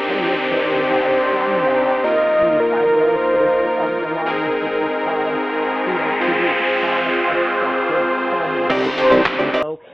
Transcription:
0.00 2.01 D#3 medium
0.00 1.99 C4 medium
0.00 2.01 C4 medium
0.00 2.00 D4 medium
0.00 2.00 D#4 medium
0.00 2.00 G4 medium
0.00 2.01 G4 medium
0.00 2.01 D5 medium
0.00 downlifter medium
0.37 2.05 C5 loud
2.03 4.24 F3 medium
2.03 4.22 A#3 medium
2.03 4.24 A#3 medium
2.03 4.22 D#4 medium
2.03 6.16 D#4 medium
2.03 4.22 F4 medium
2.03 6.16 A#4 medium
2.03 4.22 A#4 medium
2.03 2.61 D#5 loud
2.60 3.17 A#4 loud
3.15 3.98 C5 medium
4.25 8.66 G#3 medium
4.25 6.16 C4 medium
4.25 8.66 C4 medium
4.25 6.16 D#4 medium
4.25 6.17 G#4 medium
4.25 6.17 A#4 medium
4.25 noise sweep medium
6.20 8.66 C4 medium
6.20 8.66 F4 medium
6.20 8.68 F4 medium
6.20 8.66 G#4 medium
6.20 8.68 C5 medium
6.20 8.67 C5 medium
8.70 8.89 C2 loud
8.70 9.63 D#3 medium
8.70 8.83 C4 medium
8.70 8.88 C4 loud
8.70 9.63 C4 medium
8.70 8.88 D4 medium
8.70 8.83 D#4 medium
8.70 8.88 D#4 medium
8.70 9.63 G4 loud
8.70 8.88 G4 medium
8.70 8.83 G4 medium
8.70 8.88 C5 loud
8.70 8.82 D5 loud
8.70 kick loud
8.70 closed hi-hat medium
8.70 crash loud
8.70 downlifter medium
8.70 shaker medium
8.84 muted clean electric guitar stroke soft
8.84 closed hi-hat medium
8.84 shaker medium
8.98 9.51 C4 medium
8.98 9.51 D4 medium
8.98 9.51 D#4 medium
8.98 9.51 G4 medium
8.98 9.09 C5 medium
8.98 9.52 C5 medium
8.98 muted clean electric guitar stroke soft
8.98 open hi-hat medium
8.98 shaker medium
9.11 9.21 C2 loud
9.11 9.23 C4 medium
9.11 9.22 D#4 medium
9.11 9.22 G4 medium
9.11 9.22 D5 medium
9.11 closed hi-hat medium
9.11 shaker medium
9.26 kick loud
9.26 snare medium
9.26 clap loud
9.26 closed hi-hat medium
9.26 shaker medium
9.39 9.49 D2 loud
9.39 9.50 C4 medium
9.39 9.50 D#4 medium
9.39 9.50 G4 medium
9.39 9.50 D5 medium
9.39 closed hi-hat medium
9.39 shaker medium
9.53 9.63 C4 medium
9.53 9.63 D#4 loud
9.53 9.63 G4 loud
9.53 9.63 D5 medium
9.53 9.63 D#5 medium
9.53 open hi-hat medium
9.53 shaker medium

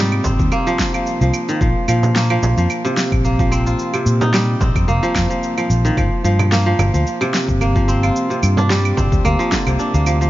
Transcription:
0.00 0.18 G#2 medium
0.00 1.52 C3 medium
0.00 1.52 G3 loud
0.00 0.51 A#3 medium
0.00 0.24 C4 medium
0.00 10.29 D4 medium
0.00 1.47 D#4 medium
0.00 0.81 F4 medium
0.12 claves medium
0.24 0.35 G#1 medium
0.24 2.05 C4 medium
0.24 kick loud
0.24 frame drum medium
0.24 cabasa medium
0.39 0.48 D#2 medium
0.39 kick loud
0.39 cabasa soft
0.52 2.15 A#3 loud
0.52 cabasa soft
0.52 claves medium
0.67 0.93 F3 loud
0.67 cabasa soft
0.79 kick medium
0.79 snare medium
0.79 cabasa medium
0.94 1.20 F3 medium
0.94 cabasa soft
0.94 claves medium
1.07 cabasa soft
1.21 1.30 C2 medium
1.21 1.52 F3 medium
1.21 cabasa soft
1.34 cabasa medium
1.34 claves medium
1.49 1.66 D#3 loud
1.49 cabasa soft
1.61 1.71 A#1 medium
1.61 1.87 F3 medium
1.61 kick loud
1.61 cabasa soft
1.88 2.37 A#2 medium
1.88 2.29 F3 medium
1.88 cabasa medium
1.88 claves medium
2.03 frame drum medium
2.03 cabasa soft
2.16 3.24 A#3 medium
2.16 snare medium
2.16 cabasa soft
2.30 2.56 F3 medium
2.30 claves medium
2.43 2.53 A#1 medium
2.43 frame drum medium
2.43 cabasa medium
2.57 2.66 F2 medium
2.57 2.89 F3 medium
2.57 cabasa soft
2.70 cabasa soft
2.70 claves medium
2.85 3.92 C3 loud
2.85 cabasa soft
2.97 snare medium
2.97 cabasa medium
3.12 3.73 A#1 medium
3.12 kick medium
3.12 cabasa soft
3.12 claves medium
3.25 4.88 A#3 medium
3.25 cabasa soft
3.39 3.98 F3 medium
3.39 kick loud
3.39 cabasa soft
3.51 4.60 C4 loud
3.51 cabasa medium
3.51 claves medium
3.66 5.18 F4 medium
3.66 cabasa soft
3.79 cabasa soft
3.94 5.89 C3 medium
3.94 cabasa soft
3.94 claves medium
4.06 4.55 A#2 medium
4.06 cabasa medium
4.21 5.83 D#4 loud
4.21 frame drum medium
4.21 cabasa soft
4.34 5.89 G3 medium
4.34 snare medium
4.34 cabasa soft
4.34 claves medium
4.61 4.71 A#1 medium
4.61 6.41 C4 medium
4.61 kick loud
4.61 frame drum medium
4.61 cabasa medium
4.76 4.84 F2 medium
4.76 kick loud
4.76 cabasa soft
4.76 claves medium
4.88 4.98 F1 medium
4.88 6.51 A#3 loud
4.88 cabasa soft
5.03 5.29 F3 loud
5.03 cabasa soft
5.15 5.26 F2 medium
5.15 kick medium
5.15 snare medium
5.15 cabasa medium
5.15 claves medium
5.30 5.56 F3 medium
5.30 cabasa soft
5.43 cabasa soft
5.58 5.89 F3 medium
5.58 cabasa soft
5.58 claves medium
5.70 5.90 A#1 medium
5.70 cabasa medium
5.85 6.02 D#3 loud
5.85 cabasa soft
5.97 6.08 G1 loud
5.97 6.23 F3 medium
5.97 kick loud
5.97 cabasa soft
5.97 claves medium
6.24 6.73 G2 medium
6.24 6.65 F3 medium
6.24 cabasa medium
6.39 frame drum medium
6.39 cabasa soft
6.39 claves medium
6.52 7.61 A#3 medium
6.52 snare medium
6.52 cabasa soft
6.66 6.93 F3 loud
6.79 6.89 G1 medium
6.79 frame drum medium
6.79 cabasa medium
6.79 claves medium
6.94 7.03 D2 medium
6.94 7.25 F3 medium
6.94 cabasa soft
7.07 cabasa soft
7.21 8.29 C3 loud
7.21 cabasa soft
7.21 claves medium
7.34 snare medium
7.34 cabasa medium
7.49 8.09 G1 medium
7.49 kick medium
7.49 cabasa soft
7.61 9.24 A#3 medium
7.61 cabasa soft
7.61 claves medium
7.76 8.34 F3 medium
7.76 kick medium
7.76 cabasa soft
7.88 8.97 C4 loud
7.88 cabasa medium
8.03 9.54 F4 medium
8.03 cabasa soft
8.03 claves medium
8.16 cabasa soft
8.30 9.57 C3 medium
8.30 cabasa soft
8.43 8.91 G2 medium
8.43 cabasa medium
8.43 claves medium
8.57 9.79 D4 loud
8.57 frame drum medium
8.57 cabasa soft
8.70 9.57 G3 loud
8.70 snare medium
8.70 cabasa soft
8.85 cabasa soft
8.85 claves medium
8.97 9.08 G1 medium
8.97 10.29 C4 loud
8.97 kick loud
8.97 frame drum medium
8.97 cabasa medium
9.12 9.21 D2 medium
9.12 kick loud
9.12 cabasa soft
9.25 9.35 D2 medium
9.25 9.93 A#3 loud
9.25 cabasa soft
9.25 claves medium
9.39 9.57 F3 loud
9.39 cabasa soft
9.52 9.70 D3 medium
9.52 kick medium
9.52 snare medium
9.52 cabasa medium
9.67 9.75 C2 medium
9.67 10.29 C3 medium
9.67 cabasa soft
9.67 claves medium
9.79 10.29 D4 medium
9.79 cabasa soft
9.94 10.28 D2 loud
9.94 10.29 A#3 medium
9.94 cabasa soft
10.06 10.20 F3 medium
10.06 cabasa medium
10.06 claves medium
10.21 10.29 F3 medium
10.21 cabasa soft

